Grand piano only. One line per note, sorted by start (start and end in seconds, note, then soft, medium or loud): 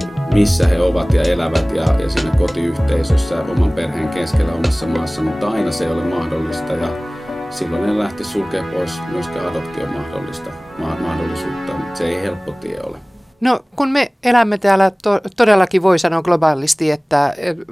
0.31 0.46 B3 medium
0.31 0.46 E4 medium
0.31 0.46 G#4 medium
0.31 0.46 E5 medium
0.62 1.06 A3 medium
0.62 1.06 C#4 medium
0.62 1.06 E4 medium
0.62 1.06 C#5 loud
1.10 1.22 A3 medium
1.10 1.22 C#4 medium
1.10 1.23 E4 medium
1.10 1.23 C#5 medium
1.55 1.69 A3 medium
1.55 1.69 C#4 medium
1.55 1.70 E4 medium
1.55 1.70 C#5 medium
1.86 2.00 A3 medium
1.86 2.00 C#4 medium
1.86 2.00 E4 medium
1.86 2.01 C#5 loud
2.33 2.46 A3 medium
2.33 2.46 C#4 medium
2.33 2.46 E4 medium
2.33 2.46 C#5 medium
2.79 2.93 A3 medium
2.79 2.93 C#4 medium
2.79 2.93 E4 medium
2.79 2.93 C#5 medium
3.10 3.53 A3 medium
3.10 3.53 C#4 medium
3.10 3.53 F#4 medium
3.10 3.53 C#5 loud
3.57 3.70 A3 medium
3.57 3.70 C#4 medium
3.57 3.70 F#4 medium
3.57 3.70 C#5 medium
4.02 4.17 A3 medium
4.02 4.17 C#4 medium
4.02 4.17 F#4 medium
4.02 4.17 C#5 medium
4.33 4.48 A3 medium
4.33 4.48 C#4 medium
4.33 4.48 F#4 medium
4.33 4.48 C#5 loud
4.81 4.93 A3 medium
4.81 4.93 C#4 medium
4.81 4.94 F#4 medium
4.81 4.94 C#5 medium
5.26 5.40 A3 medium
5.26 5.41 C#4 medium
5.26 5.41 F#4 medium
5.26 5.41 C#5 medium
5.57 6.01 B3 medium
5.57 6.01 D4 medium
5.57 6.01 F#4 medium
5.57 6.01 D5 loud
6.04 6.17 B3 medium
6.04 6.17 D4 medium
6.04 6.17 F#4 medium
6.04 6.17 D5 medium
6.50 6.64 B3 medium
6.50 6.64 D4 medium
6.50 6.64 F#4 medium
6.50 6.64 D5 medium
6.81 6.95 B3 medium
6.81 6.95 D4 medium
6.81 6.95 F#4 medium
6.81 6.95 D5 loud
7.28 7.41 B3 medium
7.28 7.41 D4 medium
7.28 7.41 F#4 medium
7.28 7.41 D5 medium
7.74 7.88 B3 medium
7.74 7.88 D4 medium
7.74 7.88 F#4 medium
7.74 7.88 D5 medium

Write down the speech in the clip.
missä he ovat ja elävät ja, ja siinä kotiyhteisössä oman perheen keskellä omassa maassa, mutta aina se ei ole mahdollista ja silloin en lähti sulkea pois myöskään adoption mahdollista, ma- mahdollisuutta. Se ei helppo tie ole. No kun me elämme täällä to- todellakin voi sanoa globaalisti, että